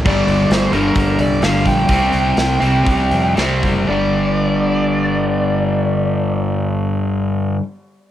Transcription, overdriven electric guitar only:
X:1
M:4/4
L:1/8
Q:1/4=113
K:Cmix
V:1 name="Overdriven electric guitar" clef=bass
[G,,D,G,]3 [G,,D,G,]3 [G,,D,G,]2 | [C,G,C]3 [C,G,C]3 [C,G,C]2 | [G,,D,G,]8- | [G,,D,G,]8 |]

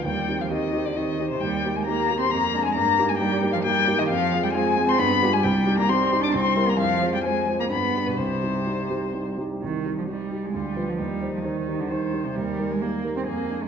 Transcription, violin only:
X:1
M:3/4
L:1/16
Q:1/4=132
K:Cm
V:1 name="Violin"
g3 f e3 d e3 c | g3 a b3 c' b3 a | b3 a g3 f g3 e | f3 g a3 c' =b3 a |
g3 b c'3 d' c'3 b | f3 g a3 b =b3 =B | c8- c2 z2 | z4 E4 F4 |
E8 c4 | B8 A4 |]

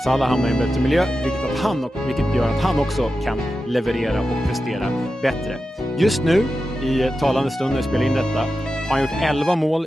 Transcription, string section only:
X:1
M:4/4
L:1/8
Q:1/4=126
K:C#m
V:1 name="String section"
[^B,DG] [D,B,G]4- [D,B,G] [B,DG] z | [CEG] [CEG]4- [CEG] [CEG] z | [B,EG] [B,Eg]3 [B,DF] z [B,DF] z | [B,DF] [B,DF]4- [B,DF] [B,DF] z |
[CDE] [CE]4- [CE] [CDE] z |]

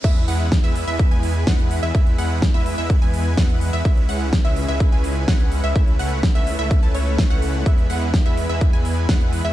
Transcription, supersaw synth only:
X:1
M:4/4
L:1/16
Q:1/4=126
K:E
V:1 name="Supersaw synth"
[G,B,EBe]2 [G,B,EBf]2 z [G,B,EBe]2 [G,B,EBe]2 [G,B,EBg]3 [G,B,EBf]3 [G,B,EBe] | [G,B,EBe]2 [G,B,EBf]2 z [G,B,EBe]2 [G,B,EBe]2 [G,B,EBg]3 [G,B,EBf]3 [G,B,EBe] | [G,CEBe]2 [G,CEBf]2 z [G,CEBe]2 [G,CEBe]2 [G,CEBg]3 [G,CEBf]3 [G,CEBe] | [A,CEBe]2 [A,CEBf]2 z [A,CEBe]2 [A,CEBe]2 [A,CEBa] [A,CEBc]3 [A,CEBf]3 |
[G,B,EBe]2 [G,B,EBf]2 z [G,B,EBe]2 [G,B,EBe]2 [G,B,EBg]3 [G,B,EBf]3 [G,B,EBe] |]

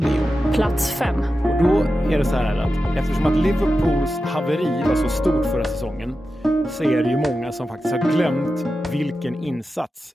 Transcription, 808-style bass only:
X:1
M:4/4
L:1/8
Q:1/4=150
K:Bbm
V:1 name="808-style bass" clef=bass
B,,,3 B,,, z B,,,3 | F,,,4- F,,, F,,, F,,,2 | F,,,3 F,,, z4 | z8 |
z8 | z8 |]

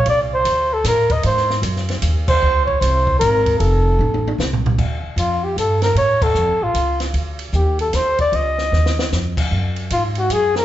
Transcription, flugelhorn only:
X:1
M:3/4
L:1/8
Q:"Swing" 1/4=152
K:Cdor
V:1 name="Flugelhorn"
d c2 A B e | c2 z3 c- | c _d c2 B2 | A4 z2 |
z2 F G A B | ^c A2 ^E2 z | z2 G A c d | e4 z2 |
z2 F _G _A B |]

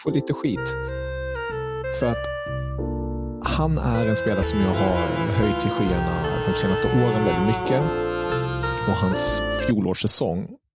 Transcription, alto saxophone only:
X:1
M:4/4
L:1/8
Q:"Swing" 1/4=124
K:Cmix
V:1 name="Alto saxophone"
z2 B c2 B A c | d3 z4 z | c2 A F2 z F2 | G A6 z |
A2 A B2 d2 c |]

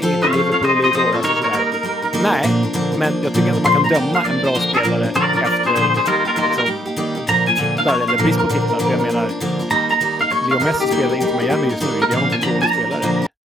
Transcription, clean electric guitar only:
X:1
M:4/4
L:1/8
Q:"Swing" 1/4=198
K:Bb
V:1 name="Clean electric guitar"
z [_df] [df] [df] [ce] [ce] [ce] [Ad] | [B_d] [Bd] B6 | z8 | c' b g f d c B B |
z2 [Bd] [Bd] [Bd] [_Ac] [Ac] [Ac] | [FB] [FB] [FB] B z4 | b _a2 f _d f B B- | B4- B z3 |
b b2 f _d f B G- | G4- G z2 B | f _a b b4- b |]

